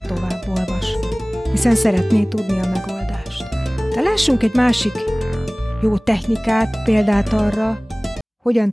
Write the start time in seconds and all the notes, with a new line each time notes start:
Already playing: G1
0.05 G4
0.17 C5
0.30 E5
0.42 A#1 D5
0.56 E5
0.68 G1 C5
0.82 A4
0.94 A1 A#4
1.03 C5
1.12 A#4
1.19 A#1 A4
1.33 F4
1.45 C2 E4
1.59 G4
1.71 A4
1.85 F#4
1.97 G2 G4
2.10 E4
2.38 E5
2.49 A#1 D5
2.63 F5
2.75 G5
2.89 E5
3.00 A1 F5
3.14 A#4
3.25 A#1 D5
3.40 F5
3.52 C2 E5
3.66 C5
3.78 A4
3.92 A#4
4.03 G1 C5
4.19 E4
4.30 G4
4.43 C5
4.55 A#1 D5
4.69 A#4
4.81 C5
4.95 A4
5.06 F1 A#4
5.21 C5
5.33 D5
5.48 D5
5.58 A#1
6.10 F1
6.24 D5
6.35 E5
6.49 F#5
6.60 C2 G5
6.74 E5
6.87 D5
7.01 F5
7.12 G1 E5
7.26 D5
7.39 C5
7.53 C5
7.64 C2
7.90 F1 G5
8.04 E5
8.15 G1 D#5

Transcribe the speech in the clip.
tovább olvas, hiszen szeretné tudni a megoldást. De lássunk egy másik jó technikát, példát arra, hogyan